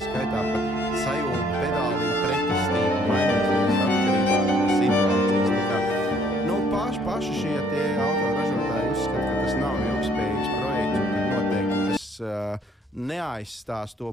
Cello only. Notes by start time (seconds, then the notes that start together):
Already playing: G4
0.14 F4
1.91 A4
2.50 A4
3.08 G4
3.67 C4
4.27 D4
4.87 A#4
5.48 G4
6.10 D4
7.36 A#4
8.56 A4
9.16 G4
9.35 A4
9.56 G4
9.75 F#4
10.93 G4
11.52 D4